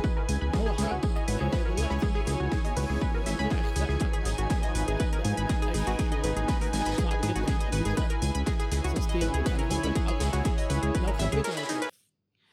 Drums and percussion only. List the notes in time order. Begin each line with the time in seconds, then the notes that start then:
0.04 kick, tambourine
0.29 open hi-hat, tambourine
0.53 kick, snare, tambourine
0.65 snare
0.78 snare, open hi-hat, tambourine
1.03 kick, tambourine
1.28 open hi-hat, tambourine
1.52 kick, snare, tambourine
1.77 open hi-hat, tambourine
1.90 snare
2.02 kick, tambourine
2.27 open hi-hat, tambourine
2.52 kick, snare, tambourine
2.65 closed hi-hat, open hi-hat
2.77 open hi-hat
3.01 kick, tambourine
3.26 snare, open hi-hat, tambourine
3.39 snare
3.50 kick, snare, tambourine
3.76 open hi-hat, tambourine
3.89 snare
4.00 kick, closed hi-hat, tambourine
4.13 closed hi-hat
4.25 open hi-hat, tambourine
4.38 closed hi-hat
4.50 kick, snare, closed hi-hat, tambourine
4.63 snare, closed hi-hat
4.75 open hi-hat, tambourine
4.88 closed hi-hat
5.00 kick, closed hi-hat, tambourine
5.13 closed hi-hat
5.25 open hi-hat, tambourine
5.37 closed hi-hat
5.49 kick, snare, closed hi-hat, tambourine
5.62 closed hi-hat
5.74 open hi-hat, tambourine
5.86 snare, closed hi-hat
5.99 kick, closed hi-hat, tambourine
6.12 closed hi-hat
6.23 open hi-hat, tambourine
6.37 closed hi-hat
6.48 kick, snare, closed hi-hat, tambourine
6.61 closed hi-hat, open hi-hat
6.73 snare, open hi-hat, tambourine
6.79 snare, tambourine
6.85 snare, closed hi-hat, tambourine
6.92 snare, tambourine
6.98 kick, closed hi-hat, tambourine
7.11 closed hi-hat
7.23 snare, open hi-hat, tambourine
7.36 snare, closed hi-hat
7.48 kick, snare, closed hi-hat, tambourine
7.60 closed hi-hat
7.72 open hi-hat, tambourine
7.85 snare, closed hi-hat
7.97 kick, closed hi-hat, tambourine
8.10 closed hi-hat
8.22 open hi-hat, tambourine
8.35 closed hi-hat
8.46 kick, snare, closed hi-hat, tambourine
8.59 snare, closed hi-hat
8.72 snare, open hi-hat, tambourine
8.84 closed hi-hat
8.96 kick, closed hi-hat, tambourine
9.09 closed hi-hat
9.21 open hi-hat, tambourine
9.34 closed hi-hat
9.46 kick, snare, closed hi-hat, tambourine
9.59 closed hi-hat
9.70 open hi-hat, tambourine
9.83 snare, closed hi-hat
9.95 kick, closed hi-hat, tambourine
10.08 closed hi-hat
10.20 snare, open hi-hat, tambourine
10.33 snare, closed hi-hat
10.45 kick, snare, closed hi-hat, tambourine
10.58 open hi-hat
10.70 open hi-hat, tambourine
10.83 closed hi-hat
10.95 kick, closed hi-hat, tambourine
11.08 closed hi-hat
11.19 snare, open hi-hat, tambourine
11.32 snare, closed hi-hat
11.44 snare, closed hi-hat, tambourine
11.51 snare, tambourine
11.57 snare, closed hi-hat, tambourine
11.63 snare, tambourine
11.69 open hi-hat, tambourine
11.82 snare, closed hi-hat